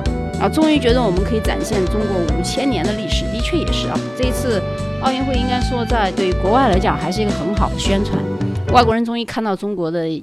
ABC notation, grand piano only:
X:1
M:4/4
L:1/8
Q:1/4=108
K:G
V:1 name="Grand piano"
[A,DFGB]4 z [A,DFGB] [_B,DEGc] [B,DEGc] | [^D,A,CFB]4 z [A,C^DFB]2 [A,=DFG_B=B]- | [A,DFG_B=B]3 z2 [A,DFGB]2 [A,DFGd] | [CDEGB]4 [A,DFGB] [A,DFG_B=B]2 [A,DFGB] |]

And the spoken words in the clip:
啊，终于觉得我们可以展现中国五千年的历史。的确也是啊，这一次奥运会应该说在对国外来讲还是一个很好的宣传。外国人终于看到中国的